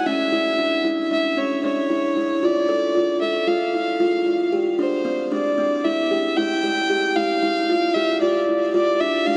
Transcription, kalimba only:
0, 0, Header, 1, 2, 480
1, 0, Start_track
1, 0, Tempo, 526316
1, 58, Time_signature, 9, 3, 24, 8
1, 8540, End_track
2, 0, Start_track
2, 0, Title_t, "Kalimba"
2, 0, Program_c, 0, 108
2, 59, Note_on_c, 0, 61, 82
2, 255, Note_off_c, 0, 61, 0
2, 296, Note_on_c, 0, 64, 77
2, 493, Note_off_c, 0, 64, 0
2, 534, Note_on_c, 0, 62, 63
2, 732, Note_off_c, 0, 62, 0
2, 773, Note_on_c, 0, 64, 64
2, 971, Note_off_c, 0, 64, 0
2, 1010, Note_on_c, 0, 62, 63
2, 1209, Note_off_c, 0, 62, 0
2, 1251, Note_on_c, 0, 61, 65
2, 1449, Note_off_c, 0, 61, 0
2, 1494, Note_on_c, 0, 62, 72
2, 1691, Note_off_c, 0, 62, 0
2, 1732, Note_on_c, 0, 64, 65
2, 1930, Note_off_c, 0, 64, 0
2, 1975, Note_on_c, 0, 64, 67
2, 2171, Note_off_c, 0, 64, 0
2, 2215, Note_on_c, 0, 65, 68
2, 2411, Note_off_c, 0, 65, 0
2, 2452, Note_on_c, 0, 69, 65
2, 2649, Note_off_c, 0, 69, 0
2, 2691, Note_on_c, 0, 65, 65
2, 2889, Note_off_c, 0, 65, 0
2, 2935, Note_on_c, 0, 69, 55
2, 3131, Note_off_c, 0, 69, 0
2, 3168, Note_on_c, 0, 65, 77
2, 3367, Note_off_c, 0, 65, 0
2, 3414, Note_on_c, 0, 64, 54
2, 3610, Note_off_c, 0, 64, 0
2, 3647, Note_on_c, 0, 65, 69
2, 3846, Note_off_c, 0, 65, 0
2, 3886, Note_on_c, 0, 65, 57
2, 4086, Note_off_c, 0, 65, 0
2, 4127, Note_on_c, 0, 67, 65
2, 4326, Note_off_c, 0, 67, 0
2, 4366, Note_on_c, 0, 62, 75
2, 4566, Note_off_c, 0, 62, 0
2, 4604, Note_on_c, 0, 60, 73
2, 4804, Note_off_c, 0, 60, 0
2, 4848, Note_on_c, 0, 62, 80
2, 5047, Note_off_c, 0, 62, 0
2, 5087, Note_on_c, 0, 60, 69
2, 5286, Note_off_c, 0, 60, 0
2, 5331, Note_on_c, 0, 64, 71
2, 5529, Note_off_c, 0, 64, 0
2, 5572, Note_on_c, 0, 67, 64
2, 5770, Note_off_c, 0, 67, 0
2, 5813, Note_on_c, 0, 64, 79
2, 6010, Note_off_c, 0, 64, 0
2, 6050, Note_on_c, 0, 67, 63
2, 6249, Note_off_c, 0, 67, 0
2, 6291, Note_on_c, 0, 67, 74
2, 6490, Note_off_c, 0, 67, 0
2, 6532, Note_on_c, 0, 64, 77
2, 6731, Note_off_c, 0, 64, 0
2, 6772, Note_on_c, 0, 64, 77
2, 6971, Note_off_c, 0, 64, 0
2, 7018, Note_on_c, 0, 65, 74
2, 7214, Note_off_c, 0, 65, 0
2, 7257, Note_on_c, 0, 67, 72
2, 7454, Note_off_c, 0, 67, 0
2, 7494, Note_on_c, 0, 65, 75
2, 7692, Note_off_c, 0, 65, 0
2, 7738, Note_on_c, 0, 64, 66
2, 7935, Note_off_c, 0, 64, 0
2, 7972, Note_on_c, 0, 65, 80
2, 8172, Note_off_c, 0, 65, 0
2, 8215, Note_on_c, 0, 62, 62
2, 8414, Note_off_c, 0, 62, 0
2, 8456, Note_on_c, 0, 62, 75
2, 8540, Note_off_c, 0, 62, 0
2, 8540, End_track
0, 0, End_of_file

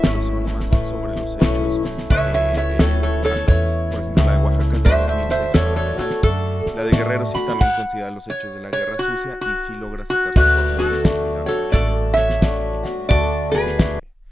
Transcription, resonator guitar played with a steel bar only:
0, 0, Header, 1, 2, 480
1, 0, Start_track
1, 0, Tempo, 688073
1, 1464, Time_signature, 4, 2, 24, 8
1, 9763, End_track
2, 0, Start_track
2, 0, Title_t, "Resonator guitar played with a steel bar"
2, 0, Program_c, 0, 25
2, 0, Note_on_c, 0, 76, 100
2, 328, Note_off_c, 0, 76, 0
2, 1466, Note_on_c, 0, 73, 93
2, 1475, Note_on_c, 0, 76, 104
2, 1624, Note_off_c, 0, 73, 0
2, 1625, Note_off_c, 0, 76, 0
2, 1632, Note_on_c, 0, 73, 78
2, 1637, Note_on_c, 0, 76, 87
2, 1778, Note_off_c, 0, 73, 0
2, 1786, Note_off_c, 0, 76, 0
2, 1793, Note_on_c, 0, 73, 83
2, 1796, Note_on_c, 0, 76, 90
2, 1939, Note_off_c, 0, 73, 0
2, 1945, Note_off_c, 0, 76, 0
2, 1953, Note_on_c, 0, 69, 79
2, 1957, Note_on_c, 0, 73, 94
2, 2098, Note_off_c, 0, 69, 0
2, 2107, Note_off_c, 0, 73, 0
2, 2113, Note_on_c, 0, 69, 74
2, 2116, Note_on_c, 0, 73, 83
2, 2256, Note_off_c, 0, 69, 0
2, 2263, Note_off_c, 0, 73, 0
2, 2264, Note_on_c, 0, 69, 78
2, 2271, Note_on_c, 0, 73, 95
2, 2414, Note_off_c, 0, 69, 0
2, 2416, Note_off_c, 0, 73, 0
2, 2425, Note_on_c, 0, 73, 93
2, 2891, Note_off_c, 0, 73, 0
2, 3382, Note_on_c, 0, 72, 87
2, 3388, Note_on_c, 0, 76, 96
2, 3535, Note_off_c, 0, 72, 0
2, 3543, Note_off_c, 0, 76, 0
2, 3544, Note_on_c, 0, 72, 80
2, 3550, Note_on_c, 0, 76, 86
2, 3694, Note_off_c, 0, 72, 0
2, 3698, Note_off_c, 0, 76, 0
2, 3702, Note_on_c, 0, 72, 87
2, 3706, Note_on_c, 0, 76, 104
2, 3853, Note_off_c, 0, 72, 0
2, 3862, Note_off_c, 0, 76, 0
2, 3863, Note_on_c, 0, 69, 80
2, 3868, Note_on_c, 0, 73, 98
2, 4010, Note_off_c, 0, 69, 0
2, 4014, Note_off_c, 0, 73, 0
2, 4019, Note_on_c, 0, 69, 76
2, 4023, Note_on_c, 0, 73, 96
2, 4171, Note_off_c, 0, 69, 0
2, 4178, Note_off_c, 0, 73, 0
2, 4179, Note_on_c, 0, 69, 72
2, 4187, Note_on_c, 0, 73, 94
2, 4332, Note_off_c, 0, 69, 0
2, 4342, Note_off_c, 0, 73, 0
2, 4350, Note_on_c, 0, 69, 107
2, 4814, Note_off_c, 0, 69, 0
2, 5125, Note_on_c, 0, 83, 99
2, 5302, Note_off_c, 0, 83, 0
2, 5307, Note_on_c, 0, 78, 105
2, 5773, Note_off_c, 0, 78, 0
2, 5789, Note_on_c, 0, 73, 90
2, 6077, Note_off_c, 0, 73, 0
2, 6088, Note_on_c, 0, 73, 113
2, 6264, Note_off_c, 0, 73, 0
2, 6272, Note_on_c, 0, 66, 98
2, 6558, Note_off_c, 0, 66, 0
2, 6567, Note_on_c, 0, 66, 102
2, 7031, Note_off_c, 0, 66, 0
2, 7045, Note_on_c, 0, 66, 106
2, 7222, Note_off_c, 0, 66, 0
2, 7235, Note_on_c, 0, 71, 96
2, 7238, Note_on_c, 0, 66, 78
2, 7509, Note_off_c, 0, 66, 0
2, 7521, Note_off_c, 0, 71, 0
2, 7524, Note_on_c, 0, 69, 88
2, 7531, Note_on_c, 0, 66, 75
2, 7979, Note_off_c, 0, 66, 0
2, 7996, Note_on_c, 0, 73, 93
2, 8003, Note_off_c, 0, 69, 0
2, 8012, Note_on_c, 0, 69, 76
2, 8176, Note_on_c, 0, 74, 95
2, 8177, Note_off_c, 0, 69, 0
2, 8187, Note_off_c, 0, 73, 0
2, 8193, Note_on_c, 0, 69, 78
2, 8464, Note_off_c, 0, 74, 0
2, 8466, Note_off_c, 0, 69, 0
2, 8466, Note_on_c, 0, 76, 127
2, 8489, Note_on_c, 0, 73, 95
2, 9119, Note_off_c, 0, 73, 0
2, 9127, Note_off_c, 0, 76, 0
2, 9130, Note_on_c, 0, 74, 109
2, 9152, Note_on_c, 0, 69, 82
2, 9413, Note_off_c, 0, 74, 0
2, 9424, Note_off_c, 0, 69, 0
2, 9428, Note_on_c, 0, 71, 98
2, 9450, Note_on_c, 0, 68, 75
2, 9763, Note_off_c, 0, 68, 0
2, 9763, Note_off_c, 0, 71, 0
2, 9763, End_track
0, 0, End_of_file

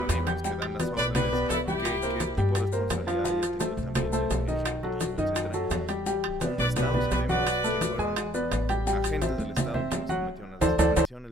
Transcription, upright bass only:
0, 0, Header, 1, 2, 480
1, 0, Start_track
1, 0, Tempo, 350877
1, 607, Time_signature, 4, 2, 24, 8
1, 15119, End_track
2, 0, Start_track
2, 0, Title_t, "Upright bass"
2, 0, Program_c, 0, 32
2, 119, Note_on_c, 0, 40, 79
2, 1246, Note_off_c, 0, 40, 0
2, 1324, Note_on_c, 0, 35, 94
2, 1997, Note_off_c, 0, 35, 0
2, 2045, Note_on_c, 0, 36, 69
2, 3170, Note_off_c, 0, 36, 0
2, 3246, Note_on_c, 0, 43, 98
2, 3918, Note_off_c, 0, 43, 0
2, 3963, Note_on_c, 0, 41, 72
2, 5089, Note_off_c, 0, 41, 0
2, 5161, Note_on_c, 0, 36, 97
2, 5835, Note_off_c, 0, 36, 0
2, 5884, Note_on_c, 0, 35, 67
2, 7009, Note_off_c, 0, 35, 0
2, 7086, Note_on_c, 0, 42, 96
2, 7758, Note_off_c, 0, 42, 0
2, 7803, Note_on_c, 0, 40, 74
2, 8928, Note_off_c, 0, 40, 0
2, 9005, Note_on_c, 0, 35, 105
2, 9677, Note_off_c, 0, 35, 0
2, 9726, Note_on_c, 0, 35, 77
2, 10848, Note_off_c, 0, 35, 0
2, 10922, Note_on_c, 0, 40, 92
2, 11594, Note_off_c, 0, 40, 0
2, 11640, Note_on_c, 0, 33, 76
2, 12764, Note_off_c, 0, 33, 0
2, 12835, Note_on_c, 0, 40, 98
2, 13509, Note_off_c, 0, 40, 0
2, 13553, Note_on_c, 0, 38, 86
2, 14005, Note_off_c, 0, 38, 0
2, 14512, Note_on_c, 0, 38, 88
2, 14696, Note_off_c, 0, 38, 0
2, 14752, Note_on_c, 0, 38, 105
2, 14935, Note_off_c, 0, 38, 0
2, 14997, Note_on_c, 0, 38, 86
2, 15119, Note_off_c, 0, 38, 0
2, 15119, End_track
0, 0, End_of_file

